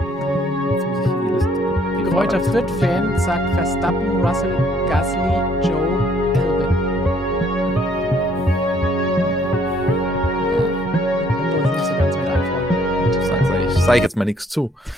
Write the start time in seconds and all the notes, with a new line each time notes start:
Already playing: F#3 C#4 G#4 A#5
0.00 F#1 F#2 C#5
0.35 F#3
0.70 B2
1.05 C#3 F#4
1.40 F#2 A#4
1.76 F#2
2.11 F#3 C#5
2.46 B2
2.82 C#3 F5
3.17 F#2
3.52 F#2
3.87 F#3 A#4
4.23 B2 C#5
4.58 C#3
4.93 F#2 F5
5.29 F#2
5.64 F#3 G#4
5.99 B2
6.35 C#3 A#4
6.70 F#2
7.05 F#2 C#5
7.41 F#3
7.76 B2 D#5
8.11 C#3
8.47 F#2 C#5
8.82 F#2
9.17 F#3
9.52 B2 F#4
9.88 C#3 A#4
10.23 F#2
10.58 C#3
10.94 F3 C#5
11.29 F#1 B2 A#4
11.64 C#3 D#5
11.99 F#2 C#5
12.35 F#2 B4
12.70 F#3 A#4
13.05 B2
13.40 C#3
13.76 F#2 D#5